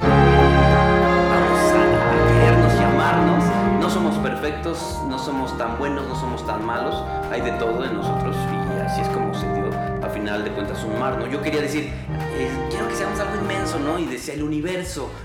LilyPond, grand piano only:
\new Staff \with { instrumentName = "Grand piano" } { \time 3/4 \key bes \dorian \tempo 4 = 90 des,8 <aes f' des''>8 <aes f' des''>8 <aes f' des''>8 <aes f' des''>8 <aes f' des''>8 | bes,,8 <aes f' f''>8 <bes f' f''>8 <aes f' f''>8 <bes f' f''>8 <aes f' f''>8 | \key ees \major ees,4 <g f' ees''>4 <g ees' f'>4 | ees,4 <g f' ees''>4 <g f' ees''>4 |
c,4 <g g' ees''>4 <g ees' g'>4 | c,4 <g g' ees''>4 <g g' ees''>4 | \tuplet 3/2 { ees,8 f'8 g'8 f'8 ees'8 f'8 bes,8 f'8 bes,8 } | }